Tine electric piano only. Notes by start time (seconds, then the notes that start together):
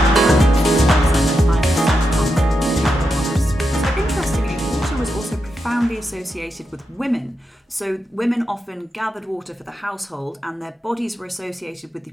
Already playing: F#3 G#3 B3 E4 G#4
0.15 F#3 G#3 B3 E4 C#5
0.39 E3 A#3 C#4 D#4 G#4
1.76 E3 A#3 C#4 D#4 G#4
2.36 E3 A#3 C#4 D#4 G#4
3.73 E3 A#3 C#4 D#4 G#4
4.33 E3 A#3 C#4 D#4 G#4
5.70 E3 A#3 C#4 D#4 G#4
6.30 E3 A#3 C#4 D#4 G#4
7.66 E3 A#3 C#4 D#4 G#4